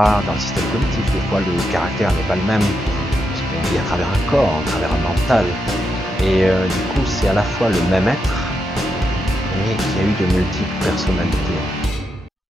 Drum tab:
CC |----------------|----------------|----------------|----------------|
HH |x---x---x---x---|x---x---x---x---|x---x---x---x---|x---x---x---x---|
SD |----o-------o---|----o-------o---|----o-------oo--|----o-------o---|
BD |o-----o-o-------|o-----o-o-------|o-----o-o-------|o-----o-o-------|

CC |----------------|------------x---|
HH |x---x---x---x---|x---x---x-------|
SD |----o-------o---|----o-----------|
BD |o-----o-o-------|o-----o-o---o---|